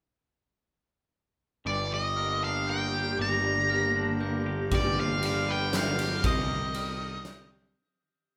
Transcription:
1.65 3.16 G1 soft
1.65 3.19 G2 soft
1.65 4.69 D3 medium
1.65 4.69 A#3 medium
1.65 7.73 G4 medium
1.65 1.93 D5 soft
1.65 2.17 D6 soft
1.91 3.44 G3 soft
1.91 2.44 D#5 medium
2.16 2.67 A#3 soft
2.16 2.68 F6 soft
2.43 3.95 D4 soft
2.43 2.70 F5 medium
2.67 3.68 A#3 soft
2.67 3.16 G5 medium
2.67 3.19 G6 soft
2.93 4.46 G4 medium
3.19 4.69 G1 medium
3.19 4.47 G2 soft
3.19 4.44 A#5 medium
3.19 3.70 D6 medium
3.44 4.97 G3 soft
3.69 4.19 A#3 soft
3.69 4.21 F6 medium
3.95 4.72 D4 soft
4.20 4.72 A#3 medium
4.20 4.72 G6 medium
4.46 5.01 G4 medium
4.71 6.22 G1 medium
4.71 5.99 G2 medium
4.71 6.23 F3 medium
4.71 6.23 B3 medium
4.71 5.00 D5 medium
4.71 5.23 D6 medium
4.71 kick medium
4.71 ride soft
4.98 6.25 F3 soft
4.98 5.25 F5 medium
5.22 5.73 G3 medium
5.22 5.51 F5 medium
5.22 5.74 F6 medium
5.22 ride soft
5.48 6.25 B3 medium
5.48 5.76 G5 medium
5.73 6.75 G3 medium
5.73 6.26 F5 medium
5.73 6.25 G6 medium
5.73 snare medium
5.73 ride soft
5.99 7.51 G4 medium
5.99 ride soft
6.23 7.74 C2 medium
6.23 7.52 C3 medium
6.23 7.75 D#3 medium
6.23 7.75 C4 medium
6.23 7.49 D#5 medium
6.23 6.76 D#6 medium
6.23 kick medium
6.23 ride soft
6.50 7.77 D#3 medium
6.74 7.25 G3 medium
6.74 7.26 F6 medium
6.74 ride soft
7.01 7.77 D#4 medium
7.25 7.77 G3 medium
7.25 7.77 G6 medium
7.25 snare medium
7.25 ride soft
7.51 7.77 G4 medium

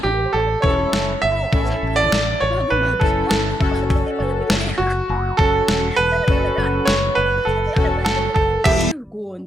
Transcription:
0.03 0.25 A1 loud
0.03 0.34 G4 medium
0.33 0.55 A1 medium
0.33 0.64 A4 medium
0.62 0.84 E1 medium
0.62 1.12 C#4 medium
0.62 1.12 E4 medium
0.62 1.12 A4 medium
0.62 1.18 C#5 loud
0.62 kick medium
0.93 1.14 F#1 medium
0.93 snare loud
1.22 1.44 G1 medium
1.22 1.99 E5 loud
1.53 1.73 A1 loud
1.53 2.18 C#4 medium
1.53 2.18 E4 medium
1.53 2.18 A4 medium
1.53 kick loud
1.82 2.03 A1 medium
1.96 2.42 D5 loud
2.12 2.33 A1 medium
2.12 snare loud
2.40 2.63 A1 medium
2.40 2.69 C#5 loud
2.70 2.92 A1 medium
2.70 3.02 B4 medium
3.00 3.22 F#1 medium
3.00 3.50 C#4 medium
3.00 3.50 E4 medium
3.00 3.28 A4 medium
3.00 3.50 A4 medium
3.00 kick medium
3.29 3.52 G1 medium
3.29 3.71 A4 medium
3.29 snare loud
3.60 4.02 F#1 loud
3.60 4.56 C#4 medium
3.60 4.56 F#4 medium
3.60 4.56 A4 medium
3.60 kick medium
3.90 kick loud
4.20 4.41 F#1 medium
4.50 4.70 F#1 medium
4.50 snare loud
4.78 5.00 F#1 medium
4.78 5.40 F#4 loud
5.09 5.30 F#1 loud
5.37 5.60 F#1 medium
5.37 5.88 C#4 medium
5.37 5.88 F#4 medium
5.37 5.99 A4 loud
5.37 5.88 A4 medium
5.37 kick medium
5.68 5.89 E1 loud
5.68 snare loud
5.96 6.19 E1 medium
5.96 6.89 B4 loud
6.28 6.49 F#1 loud
6.28 6.93 C#4 medium
6.28 6.93 F#4 medium
6.28 6.93 A4 medium
6.28 kick loud
6.58 6.78 F#1 loud
6.85 7.08 F#1 medium
6.85 7.17 C#5 loud
6.85 snare loud
7.15 7.38 F#1 medium
7.15 7.47 B4 loud
7.45 7.68 F#1 loud
7.45 8.03 A4 medium
7.76 8.06 E1 medium
7.76 8.25 C#4 medium
7.76 8.25 F#4 medium
7.76 8.25 A4 medium
7.76 kick medium
8.05 8.27 F#1 medium
8.05 8.33 A4 medium
8.05 snare loud
8.34 8.57 F#1 medium
8.34 8.66 A4 medium
8.34 kick medium
8.64 8.86 E1 loud
8.64 8.91 E3 medium
8.64 8.91 G3 medium
8.64 8.91 B3 medium
8.64 8.80 B3 medium
8.64 8.80 E4 medium
8.64 8.80 G4 medium
8.64 8.87 G4 medium
8.64 8.91 E5 loud
8.64 kick loud
8.64 closed hi-hat medium
8.64 crash medium
8.81 closed hi-hat medium

